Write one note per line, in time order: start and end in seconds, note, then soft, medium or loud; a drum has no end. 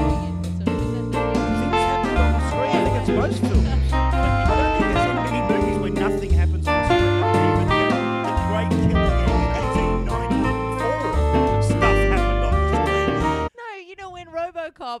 0.00 0.29 D4 medium
0.09 0.75 F2 medium
0.09 kick soft
0.09 open hi-hat soft
0.44 cross-stick medium
0.44 closed hi-hat medium
0.66 1.11 A#3 medium
0.66 1.11 D4 medium
0.66 1.11 A4 medium
0.66 1.11 C5 medium
0.66 open hi-hat soft
0.78 1.44 A#1 medium
0.78 kick soft
0.78 open hi-hat soft
1.12 1.65 A#3 medium
1.12 1.38 A#3 medium
1.12 1.66 D4 medium
1.12 1.39 D4 medium
1.12 1.66 A4 medium
1.12 1.66 C5 medium
1.12 closed hi-hat medium
1.35 1.70 D4 medium
1.35 1.71 F4 loud
1.35 snare medium
1.35 ride medium
1.47 2.13 F1 medium
1.71 2.07 F4 medium
1.71 2.06 A4 loud
1.81 cross-stick medium
1.81 closed hi-hat medium
2.03 2.17 D#4 medium
2.03 2.15 G4 medium
2.03 snare medium
2.03 open hi-hat soft
2.16 2.49 D2 medium
2.16 2.32 D4 medium
2.16 2.32 F4 loud
2.16 kick soft
2.16 open hi-hat soft
2.32 2.40 A#3 medium
2.32 2.40 D4 medium
2.38 2.50 C4 medium
2.38 2.50 D#4 medium
2.50 2.84 A1 medium
2.50 3.03 G#3 medium
2.50 3.04 D4 medium
2.50 closed hi-hat medium
2.73 2.84 G3 medium
2.73 2.84 B3 medium
2.73 2.84 F4 medium
2.73 2.85 G#4 medium
2.73 open hi-hat soft
2.85 3.17 G1 medium
2.85 kick soft
2.85 open hi-hat medium
3.08 3.19 G3 medium
3.08 3.19 B3 medium
3.08 3.19 F4 medium
3.08 3.19 G#4 medium
3.20 3.52 G2 medium
3.20 snare soft
3.31 snare medium
3.43 snare medium
3.54 4.20 C2 medium
3.54 kick medium
3.54 crash medium
3.89 4.11 C4 medium
3.89 4.11 D#4 medium
3.89 closed hi-hat medium
4.11 4.47 C4 medium
4.11 4.50 F4 loud
4.11 open hi-hat soft
4.23 4.89 G1 medium
4.23 kick soft
4.23 open hi-hat soft
4.45 4.79 D#4 medium
4.45 4.81 A4 loud
4.45 kick medium
4.45 crash medium
4.79 4.91 G#3 medium
4.79 4.91 D4 medium
4.79 4.91 D#4 medium
4.79 4.91 G4 medium
4.79 4.92 G4 medium
4.79 open hi-hat soft
4.91 5.45 A#1 medium
4.91 5.13 D4 medium
4.91 kick soft
4.91 open hi-hat soft
4.95 5.19 F4 loud
5.12 5.23 C4 medium
5.17 5.28 D#4 medium
5.24 5.78 A#3 medium
5.24 closed hi-hat medium
5.31 5.81 D4 medium
5.49 5.93 G#3 medium
5.49 5.94 D4 medium
5.49 5.94 G4 medium
5.49 open hi-hat soft
5.61 6.27 F1 medium
5.61 kick soft
5.61 open hi-hat medium
5.96 6.16 G#3 medium
5.96 6.16 D4 medium
5.96 6.16 G4 medium
5.96 cross-stick medium
5.96 closed hi-hat medium
6.17 open hi-hat soft
6.30 6.73 D#2 medium
6.30 kick soft
6.30 open hi-hat medium
6.65 6.86 A#3 medium
6.65 6.86 D4 medium
6.65 closed hi-hat medium
6.76 6.86 G2 medium
6.86 6.97 A#2 medium
6.86 7.23 D4 medium
6.86 7.24 F4 loud
6.86 open hi-hat soft
6.99 7.52 G2 medium
6.99 kick soft
6.99 open hi-hat soft
7.22 7.56 F4 loud
7.22 7.56 A4 loud
7.34 7.68 D#3 medium
7.34 7.68 G3 medium
7.34 7.69 D4 medium
7.34 7.69 F4 medium
7.34 cross-stick medium
7.34 closed hi-hat medium
7.55 7.66 G2 medium
7.55 open hi-hat soft
7.66 8.33 A2 medium
7.66 7.92 D#4 medium
7.66 kick soft
7.66 open hi-hat soft
7.71 7.93 G4 loud
7.90 8.24 C4 medium
7.90 8.26 F4 loud
7.90 snare medium
7.90 ride medium
8.24 8.71 C4 medium
8.24 8.72 D#4 medium
8.24 open hi-hat soft
8.36 9.02 F2 medium
8.36 kick soft
8.36 open hi-hat soft
8.71 9.05 D#3 medium
8.71 9.06 A3 medium
8.71 9.06 C4 medium
8.71 cross-stick medium
8.71 snare soft
8.71 closed hi-hat medium
8.93 9.11 G4 medium
8.93 9.07 D#5 medium
8.93 kick medium
9.05 9.58 A#1 medium
9.05 9.28 D5 medium
9.05 kick soft
9.05 open hi-hat soft
9.10 9.33 F4 medium
9.26 9.38 F3 medium
9.26 9.39 A3 medium
9.26 9.39 D4 medium
9.26 9.62 A#4 medium
9.26 kick medium
9.26 crash medium
9.31 9.65 D4 medium
9.60 9.73 A1 medium
9.60 9.97 C4 medium
9.60 9.96 A4 medium
9.60 open hi-hat soft
9.74 10.07 F1 medium
9.74 9.95 F3 medium
9.74 9.95 A3 medium
9.74 9.95 D4 medium
9.74 kick soft
9.74 open hi-hat soft
10.07 10.41 A#1 medium
10.07 10.35 F4 medium
10.07 cross-stick medium
10.07 closed hi-hat medium
10.11 10.38 A#3 medium
10.30 10.42 G3 medium
10.30 10.42 C4 medium
10.30 10.43 D#4 medium
10.30 open hi-hat soft
10.37 10.42 G4 medium
10.37 10.75 A4 medium
10.42 11.09 A1 medium
10.42 10.46 A#3 medium
10.42 10.79 C4 medium
10.42 kick soft
10.42 open hi-hat soft
10.76 10.97 C5 medium
10.76 closed hi-hat soft
10.80 11.00 D#4 medium
10.98 11.12 C5 medium
10.98 open hi-hat soft
11.03 11.16 D#4 medium
11.11 11.45 D2 medium
11.11 11.70 D4 medium
11.11 11.69 A4 medium
11.11 kick soft
11.11 open hi-hat soft
11.33 11.45 D3 medium
11.33 11.46 A3 medium
11.33 11.46 C4 medium
11.33 11.46 F#4 medium
11.47 11.80 G#1 medium
11.47 cross-stick medium
11.47 closed hi-hat soft
11.70 12.14 F3 medium
11.70 12.14 A#3 medium
11.70 12.14 D4 medium
11.70 open hi-hat soft
11.80 12.48 G1 medium
11.80 12.14 G4 loud
11.80 12.13 D5 loud
11.80 kick soft
11.80 open hi-hat soft
12.16 12.54 F4 medium
12.16 12.52 D5 medium
12.16 snare soft
12.16 closed hi-hat medium
12.51 13.04 D2 medium
12.51 12.75 G4 medium
12.51 12.74 D5 medium
12.51 kick soft
12.51 open hi-hat soft
12.72 12.84 F3 medium
12.72 12.84 A#3 medium
12.72 12.85 D4 medium
12.72 12.86 A4 loud
12.72 12.84 F5 medium
12.84 13.18 G4 loud
12.84 13.17 D5 medium
12.84 cross-stick medium
12.84 closed hi-hat medium
13.07 13.19 A#2 medium
13.07 13.49 D#3 medium
13.07 13.49 A#3 medium
13.07 13.49 C#4 medium
13.07 13.49 F#4 medium
13.20 13.49 D#2 medium
13.20 13.49 D#4 medium
13.20 13.49 A#4 medium
13.20 kick soft
13.20 open hi-hat soft